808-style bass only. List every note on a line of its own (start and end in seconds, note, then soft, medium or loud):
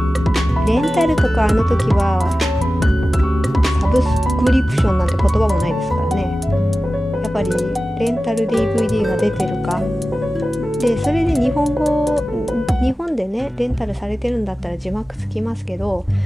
0.00 0.24 C#2 loud
0.26 0.75 C#2 loud
1.18 1.48 C#2 loud
1.49 1.58 C#2 loud
1.59 1.81 E2 loud
1.79 1.90 C#3 loud
1.90 2.33 E2 loud
2.31 2.58 D2 loud
2.57 2.81 E2 loud
2.82 3.02 D2 loud
3.03 3.13 D2 loud
3.14 3.45 D2 loud
3.44 3.54 D3 loud
3.55 4.43 D2 loud
4.47 4.69 D2 loud
4.67 4.78 D3 loud
4.78 4.87 A2 loud
4.88 5.10 D2 loud
5.08 5.19 F#2 loud
5.19 5.62 D2 loud
5.60 5.70 F#3 loud
12.69 12.88 C#2 loud
12.89 12.94 B1 loud